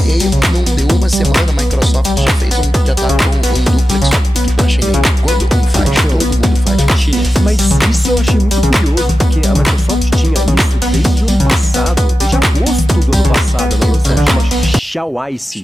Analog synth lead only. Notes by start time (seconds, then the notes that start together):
0.20 G3
0.32 C#3
0.66 B3
0.89 B3
1.13 G3
1.25 C#3
1.59 B3
1.82 B3
2.05 G3
2.17 C#3
2.51 B3
2.74 B3
2.97 G3
3.09 C#3
3.43 B3
3.66 B3
3.90 G3
4.02 C#3
4.36 B3
4.59 B3
4.82 G3
4.94 C#3
5.28 B3
5.51 B3
5.74 G3
5.86 C#3
6.20 B3
6.43 B3
6.66 G3
6.79 C#3
7.13 B3
7.36 B3
7.59 G3
7.71 C#3
8.05 B3
8.28 B3
8.51 G3
8.63 C#3
8.97 B3
9.20 B3
9.43 G3
9.55 C#3
9.89 B3
10.12 B3
10.36 G3
10.48 C#3
10.82 B3
11.05 B3
11.28 G3
11.40 C#3
11.74 B3
11.97 B3
12.20 G3
12.32 C#3
12.66 B3
12.89 B3
13.13 G3
13.25 C#3
13.59 B3
13.82 B3
14.05 C#3
14.17 D3
14.28 A#3
14.51 B3
14.74 B3